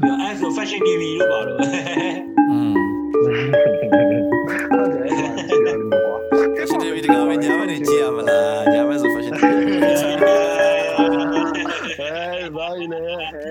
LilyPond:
\new Staff \with { instrumentName = "Toy piano" } { \time 3/4 \key d \lydian \tempo 4 = 77 << { r2. | r2 d''4 | b'4 r4 a'4 | b'4 r4 d''4 |
b'8 d''8 d''4 b'4 | } \\ { cis'8 e'8 a'8 cis''8 cis'8 e'8 | d'8 f'8 a'8 d''8 d'8 f'8 | cis'8 e'8 a'8 cis''8 cis'8 e'8 | d'8 f'8 a'8 d''8 d'8 f'8 |
d'8 e'8 gis'8 d''8 d'8 e'8 | } >> }